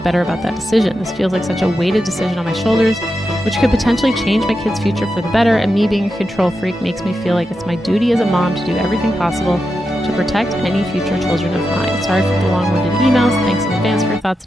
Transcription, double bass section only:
0.00 0.15 D2 medium
0.22 0.72 D2 medium
0.79 1.28 D2 medium
1.35 1.84 F#1 medium
1.90 2.39 F#1 medium
2.45 2.95 G1 medium
3.01 3.50 G1 medium
3.57 4.06 G#1 medium
4.13 4.62 G#1 medium
4.68 5.17 G#1 medium
5.24 5.75 G#1 medium
5.82 6.34 A1 medium
6.41 6.91 A1 medium
6.99 7.49 A1 medium
7.56 8.07 A1 medium
8.14 8.64 D2 medium
8.70 9.20 D2 medium
9.26 9.76 D2 medium
9.83 10.32 D2 medium
10.38 10.88 F#1 medium
10.95 11.44 F#1 medium
11.50 11.99 G1 medium
12.05 12.54 G1 medium
12.61 13.68 G#1 medium
13.71 14.21 A1 medium

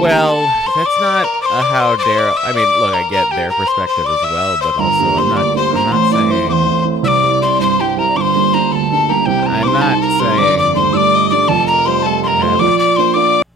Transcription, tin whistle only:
0.11 0.30 A#5 medium
0.29 0.68 A5 loud
0.67 0.87 C6 medium
0.86 1.26 D6 loud
1.24 1.41 A#5 medium
1.42 1.47 D6 medium
1.46 1.63 C6 loud
1.62 1.75 D6 medium
1.75 1.82 D6 medium
1.80 1.98 C6 medium
1.99 2.04 D6 loud
2.03 2.20 C6 loud
2.18 2.38 D6 loud
2.37 2.54 E6 medium
2.55 2.95 D6 loud
2.94 3.11 A#5 medium
3.12 3.33 A#5 medium
3.31 3.49 G5 medium
3.50 3.70 A#5 medium
3.68 3.87 C6 loud
3.88 4.08 C6 loud
4.06 4.26 D6 loud
4.24 4.62 E6 loud
4.62 4.82 C6 medium
4.80 5.20 A#5 loud
5.18 5.38 C6 medium
5.37 5.56 D6 loud
5.57 5.73 C6 medium
5.75 5.94 A#5 medium
5.92 6.12 C6 loud
6.13 6.33 D6 medium
6.31 6.48 C6 medium
6.49 6.84 C6 medium
6.49 6.54 D6 medium
7.04 7.39 D6 loud
7.04 7.09 E6 loud
7.42 7.58 C6 medium
7.61 7.82 C6 loud
7.81 8.00 G5 medium
7.99 8.18 A#5 medium
8.16 8.22 D6 medium
8.21 8.56 C6 loud
8.54 8.73 A#5 medium
8.72 9.08 A5 medium
8.72 8.76 C6 medium
9.08 9.27 A#5 medium
9.26 9.48 G5 loud
9.46 9.64 A#5 loud
9.63 9.69 D6 medium
9.68 9.83 C6 medium
9.82 10.01 A5 loud
10.02 10.21 A#5 loud
10.20 10.40 C6 loud
10.38 10.57 D6 loud
10.58 10.75 D6 loud
10.75 10.95 C6 medium
10.93 10.98 E6 loud
10.97 11.29 D6 loud
11.30 11.50 D6 loud
11.48 11.67 A5 loud
11.67 11.87 A#5 loud
11.86 12.04 C6 medium
12.02 12.22 A5 loud
12.23 12.29 C6 medium
12.28 12.44 A#5 medium
12.42 12.61 C6 medium
12.59 12.78 D6 loud
12.79 12.98 D6 loud
12.96 13.15 C6 medium
13.14 13.42 D6 loud

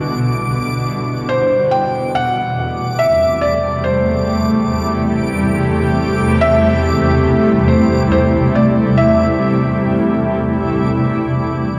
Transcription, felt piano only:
1.29 1.73 C5 medium
1.71 2.11 G5 medium
2.15 3.03 F#5 medium
2.99 3.43 E5 medium
3.41 3.86 D5 medium
3.84 5.09 C5 medium
6.41 7.74 E5 loud
7.68 8.10 C5 medium
8.12 8.57 C5 medium
8.55 9.00 D5 medium
8.97 11.09 E5 medium

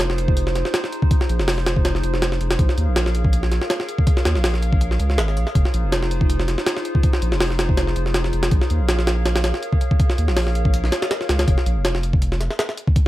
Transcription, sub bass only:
0.00 0.64 F1 medium
1.29 1.41 A#1 loud
1.39 2.02 F1 medium
2.03 2.39 F1 medium
2.40 2.57 F1 loud
2.59 2.68 A#1 loud
2.77 2.89 D#2 loud
2.88 3.60 A#1 medium
4.26 4.37 D#2 loud
4.36 4.98 A#1 medium
5.00 5.20 C#2 loud
5.18 5.38 G#1 medium
5.37 5.46 A#1 loud
5.55 5.64 F1 loud
5.74 5.85 A#1 loud
5.84 6.56 F1 medium
7.22 7.34 A#1 loud
7.32 7.95 F1 medium
7.96 8.32 F1 medium
8.33 8.50 F1 loud
8.52 8.61 A#1 loud
8.70 8.82 D#2 loud
8.80 9.53 A#1 medium
10.18 10.30 D#2 loud
10.28 10.91 A#1 medium
11.29 11.46 C#2 medium
11.48 11.57 F1 loud
11.66 11.78 A#1 loud
11.76 12.49 F1 medium

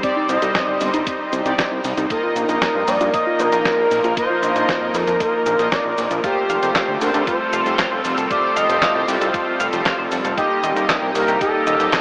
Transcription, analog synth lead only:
0.03 0.27 D5 loud
0.29 0.64 D#5 loud
0.64 0.77 D5 loud
2.11 2.89 A#4 loud
2.88 3.13 D5 loud
3.14 3.41 D#5 loud
3.40 3.64 A#4 loud
3.65 4.13 A#4 loud
4.17 4.96 C5 loud
4.95 5.20 A#4 loud
5.20 5.74 A#4 loud
5.72 6.11 D5 loud
6.24 7.03 G4 loud
7.01 7.26 A#4 medium
7.27 8.01 C5 loud
8.30 8.58 D5 loud
8.56 9.08 D#5 loud
10.37 10.85 G4 loud
11.15 11.39 A#4 loud
11.41 12.00 A4 loud

